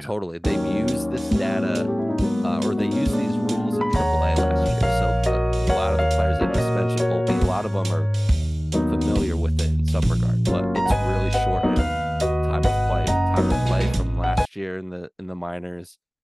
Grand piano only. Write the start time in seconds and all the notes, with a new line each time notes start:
0.44 D#2 D#3 F#3
0.49 C#4
1.31 A2 G3 B3
1.36 C#4
1.77 A4
1.88 G4
1.99 E4
2.09 D#4
2.18 G#2 F#3 A#3
2.23 B3
2.64 F#4
2.78 D#4
2.92 C#4
3.02 A#2 G#3
3.09 B3 D4
3.51 F4
3.73 G#4
3.81 B5
3.95 C#5 F#5 A#5
4.37 F3 F#3 A#3 C#4 A#4 C#5 F#5
4.83 A#4 C#5 F5
5.26 F#4 A#4 D#5
5.69 A#4 C#5 F#5
5.99 A#4 C#5 F5
6.41 F3 F#3 A#3 C#4
6.50 D5
6.58 F#4 A#4 D#5
7.00 F#4 A#4 C#5
7.28 F#3 A#3 B3 F#4
8.73 F#3 A#3 B3 D#4
10.47 F#3 A#3 C#4 F4
10.76 A#5
10.86 F#5
10.91 B4 D#5 G#5
11.34 B4 D#5 F#5
11.63 F#3 A#3 B3 D#4
11.79 B4 F5
12.21 F#4 B4 D#5
12.64 B4 D#5 F#5
13.08 D#5 F#5 A#5
13.37 F#3 A#3 B3 D#4
13.51 B4 D#5 G#5
14.24 F#5
14.38 B4 D#5 G#5